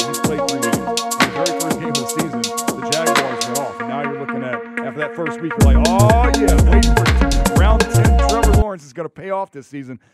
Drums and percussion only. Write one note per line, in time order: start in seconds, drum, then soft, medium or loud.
0.00 open hi-hat medium
0.14 shaker medium
0.24 kick loud
0.24 shaker soft
0.49 open hi-hat medium
0.63 shaker soft
0.73 kick loud
0.73 shaker soft
0.97 open hi-hat medium
1.11 shaker medium
1.22 kick loud
1.22 clap loud
1.22 shaker soft
1.46 open hi-hat medium
1.60 shaker medium
1.70 kick loud
1.70 shaker soft
1.95 open hi-hat medium
2.09 shaker medium
2.19 kick loud
2.19 shaker soft
2.44 open hi-hat medium
2.58 shaker medium
2.68 kick loud
2.68 shaker soft
2.92 open hi-hat medium
3.07 shaker medium
3.17 kick loud
3.17 clap loud
3.17 shaker soft
3.41 open hi-hat medium
3.55 shaker medium
5.61 kick loud
5.61 shaker soft
5.85 cross-stick soft
5.85 open hi-hat medium
5.99 shaker medium
6.10 kick loud
6.10 cross-stick medium
6.10 shaker soft
6.34 cross-stick soft
6.34 open hi-hat medium
6.34 low woodblock medium
6.48 low woodblock medium
6.48 shaker medium
6.58 kick loud
6.58 shaker soft
6.72 cross-stick soft
6.83 open hi-hat medium
6.97 cross-stick medium
6.97 shaker medium
7.07 kick loud
7.07 clap loud
7.07 shaker soft
7.21 cross-stick soft
7.21 percussion blips medium
7.31 open hi-hat medium
7.46 percussion blips loud
7.46 shaker medium
7.56 kick loud
7.56 cross-stick soft
7.56 shaker soft
7.80 cross-stick medium
7.80 open hi-hat loud
7.80 percussion blips medium
7.94 shaker medium
8.05 kick loud
8.05 cross-stick soft
8.05 shaker soft
8.29 open hi-hat medium
8.29 low woodblock medium
8.43 cross-stick soft
8.43 low woodblock medium
8.43 shaker medium
8.54 kick loud
8.54 shaker soft